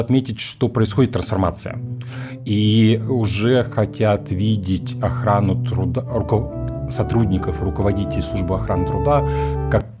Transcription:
0.75 G2
1.22 A2
1.66 B2
2.09 C3
2.54 A2
3.40 D3
4.29 C3
4.74 B2
6.06 D2 D3 D4
6.28 C#2 C#3
6.50 B1 B2 E4
6.70 C#2 C#3
6.94 D2 D3 F#4
7.15 E2 E3
7.37 D2 D3 G4
7.80 E4
8.03 C#2 C#3
8.25 B1 B2
8.46 A1 A2
8.68 C#2 C#3 A4
9.55 G4

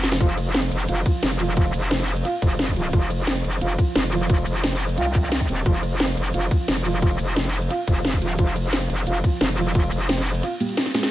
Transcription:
Already playing: F1
0.03 snare, closed hi-hat
0.12 snare
0.20 F1 F3, kick, closed hi-hat
0.29 closed hi-hat
0.38 closed hi-hat, ride
0.54 C4, snare, closed hi-hat
0.72 F1, closed hi-hat, ride
0.80 closed hi-hat
0.89 F1 F4, closed hi-hat
1.06 F3, kick, closed hi-hat, ride
1.23 F1, snare, closed hi-hat
1.31 closed hi-hat
1.40 F3, closed hi-hat, ride
1.57 F3, kick, closed hi-hat
1.65 closed hi-hat
1.74 F1, closed hi-hat, ride
1.91 C4, snare, closed hi-hat
2.00 snare
2.08 closed hi-hat, ride
2.17 closed hi-hat
2.25 F4, closed hi-hat
2.42 F1 F3, kick, closed hi-hat, ride
2.59 snare, closed hi-hat
2.68 kick, closed hi-hat
2.76 F3, closed hi-hat, ride
2.93 F1 F3, kick, closed hi-hat
3.02 closed hi-hat
3.10 closed hi-hat, ride
3.27 C4, snare, closed hi-hat
3.44 F1, closed hi-hat, ride
3.53 closed hi-hat
3.61 F1 F4, closed hi-hat
3.78 F3, kick, closed hi-hat, ride
3.96 F1, snare, closed hi-hat
4.04 closed hi-hat
4.13 F3, closed hi-hat, ride
4.30 F3, kick, closed hi-hat
4.38 closed hi-hat
4.47 F1, closed hi-hat, ride
4.64 C4, snare, closed hi-hat
4.72 snare
4.81 closed hi-hat, ride
4.89 closed hi-hat
4.98 C2 F4, closed hi-hat
5.15 F3, kick, closed hi-hat, ride
5.32 snare, closed hi-hat
5.40 kick, closed hi-hat
5.49 D#1 C4, closed hi-hat, ride
5.66 F1 F3, kick, closed hi-hat
5.74 closed hi-hat
5.83 closed hi-hat, ride
6.00 C4, snare, closed hi-hat
6.17 F1, closed hi-hat, ride
6.26 closed hi-hat
6.34 F1 F4, closed hi-hat
6.51 F3, kick, closed hi-hat, ride
6.68 F1, snare, closed hi-hat
6.77 closed hi-hat
6.85 F3, closed hi-hat, ride
7.02 F3, kick, closed hi-hat
7.11 closed hi-hat
7.19 F1, closed hi-hat, ride
7.36 C4, snare, closed hi-hat
7.45 snare
7.53 closed hi-hat, ride
7.62 closed hi-hat
7.70 F4, closed hi-hat
7.88 F1 F3, kick, closed hi-hat, ride
8.05 snare, closed hi-hat
8.13 kick, closed hi-hat
8.22 F3, closed hi-hat, ride
8.39 F1 F3, kick, closed hi-hat
8.47 closed hi-hat
8.56 closed hi-hat, ride
8.73 C4, snare, closed hi-hat
8.90 F1, closed hi-hat, ride
8.98 closed hi-hat
9.07 F1 F4, closed hi-hat
9.24 F3, kick, closed hi-hat, ride
9.41 F1, snare, closed hi-hat
9.49 closed hi-hat
9.58 F3, closed hi-hat, ride
9.75 F3, kick, closed hi-hat
9.84 closed hi-hat
9.92 F1, closed hi-hat, ride
10.09 C4, snare, closed hi-hat
10.18 snare
10.26 closed hi-hat, ride
10.35 closed hi-hat
10.43 F4, closed hi-hat
10.60 G3, closed hi-hat, ride
10.69 closed hi-hat
10.77 snare, closed hi-hat
10.86 snare, closed hi-hat
10.94 G#3, snare, closed hi-hat, ride
11.03 snare

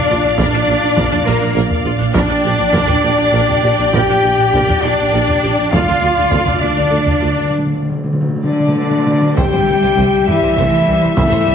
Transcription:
Already playing: D4 F4 D5 F5
0.09 A#1 F4
0.24 A#1 D4
0.36 A#1 D4 A#4 D5, taiko
0.53 A#1 D4
0.67 A#1 F4
0.82 A#1 D4
0.97 A#1 A#4, taiko
1.11 A#1 D4, taiko low
1.25 A#1 A#3 F4 A#4
1.41 A#1 D4
1.55 A#1 A#4
1.70 taiko low
1.84 A#1 F4
2.00 A#1 D4
2.13 A#1 D4 G4 A#4 D5 G5, taiko
2.17 D5
2.29 A#1 D4
2.44 A#1 G4
2.59 A#1 D4
2.72 A#1 A#4, taiko
2.88 A#1 D4, taiko low
3.03 A#1 G4
3.18 A#1 D4
3.32 A#1 A#4
3.49 taiko low
3.62 A#1 G4
3.77 A#1 D4
3.93 A#1 G4 A#4 G5, taiko
4.08 A#1 D4
4.23 A#1 G4
4.37 A#1 D4
4.53 A#1 A#4, taiko
4.68 A#1 D4, taiko low
4.82 A#1 D4 G4 D5
4.97 A#1 D4
5.12 A#1 A#4
5.28 taiko low
5.41 A#1 G4
5.57 A#1 D4
5.71 D2 D3 D4 F4 A4 D5 F5, taiko
5.80 D3
5.86 D2 D3 D4
5.94 D3
6.02 D2 D3 F4
6.07 D3
6.15 D2 D3 D4
6.24 D3
6.31 D2 D3 A4, taiko
6.45 D2 D3 D4, taiko low
6.53 D3
6.60 D2 D3 D4 F4 D5
6.68 D3
6.75 D2 D3 D4
6.83 D3
6.89 D2 D3 A4
7.05 D3, taiko low
7.13 D3
7.20 D2 D3 F4
7.28 D3
7.35 D2 D3 D4
7.43 D3
7.50 D3
7.58 D3
7.66 D3
7.73 D3
7.82 D3
7.90 D3
7.97 D3
8.04 D3
8.13 D3
8.21 D3
8.28 D3
8.36 D3
8.44 D3 D4 D5
8.51 D3
8.60 D3
8.68 D3
8.76 D3
8.82 D3
8.90 D3
8.98 D3
9.06 D3
9.13 D3
9.22 D3
9.36 C2 G3 G4 C5 E5 G5, taiko
9.52 C2 C5, taiko low-mid
9.66 C2 G4
9.82 C2 C5
9.96 C2 C5, taiko
10.27 E3 G3 E4 E5, taiko low-mid
10.42 C2 C5
10.56 C2 A3 C5, taiko
10.86 C2 G3 G4
11.00 C2 C5
11.15 C2 E3 A3 E4 C5 E5, taiko
11.31 C2 C5, taiko low-mid
11.46 C2 G3 G4

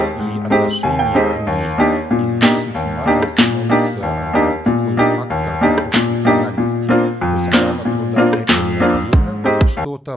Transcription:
0.19 G#2
0.50 G#3 C4 D#4 G4
0.83 D#2 G#5
0.99 G5
1.14 G#3 C4 D#4 G4 D#5
1.47 D#2
1.78 A#3 D4 D#4 G4
2.11 A#2
2.42 A#3 D4 D#4 G4, snare, clap
2.75 D#2
3.06 A#3 D4 D#4 G4
3.22 cross-stick
3.38 A#2, snare, clap
3.70 A#3 D4 D#4 G4
4.02 D#2
4.33 A#3 D4 D#4 G4
4.66 A#2
4.97 A#3 D4 D#4 G4
5.30 D#2
5.61 A#3 D4 D#4 G4
5.78 cross-stick
5.94 A#2, snare, clap
6.25 A#3 D4 D#4 G4
6.58 A#2
6.89 A#3 C4 D4 F4
7.21 F2
7.52 A#3 C4 D4 F4, snare, clap
7.85 A#2
8.16 A#3 C4 D4 F4
8.33 cross-stick
8.49 F2, snare, clap
8.80 A#3 C4 D4 F4
9.13 G#2, kick
9.44 G#3 C4 D#4 G4
9.61 kick
9.77 D#2

